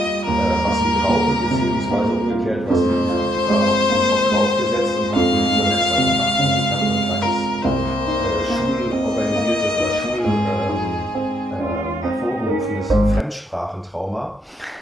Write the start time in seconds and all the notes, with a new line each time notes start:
Already playing: D#2 G3 A#3 C4 F4 D#5
0.26 D#2 A#4
0.67 A#3
1.09 A#2
1.51 C3
1.91 A#3
2.31 F4
2.70 F2 G#3 C5
3.09 F4
3.50 G#3
3.90 A#3
4.31 G#3
4.74 F4
5.16 F2 F5
5.57 G#3
5.98 C3
6.39 C#3
6.81 G#3
7.22 F4 A#4
7.63 C2 C5
7.67 A#3
8.07 D#4
8.50 A#3
8.91 A#3 C4 D#5
9.36 A#3
9.80 D#4
10.23 G#2 C4 G#4
10.69 D#4
11.15 C4
11.60 C#4 F4
12.03 C4 D#4
12.46 C#4 D#4 A#4
12.90 G#1 G#2 G#3 C4 C5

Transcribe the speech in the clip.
äh, was sie brauchen, beziehungsweise umgekehrt, was sie liefern. Und da habe ich mich oft draufgesetzt und habe diesen Übersetzer gemacht. Also ich habe so ein kleines äh, schulorganisiertes oder schul ähm, ähm, hervorgerufenes Fremdsprachentrauma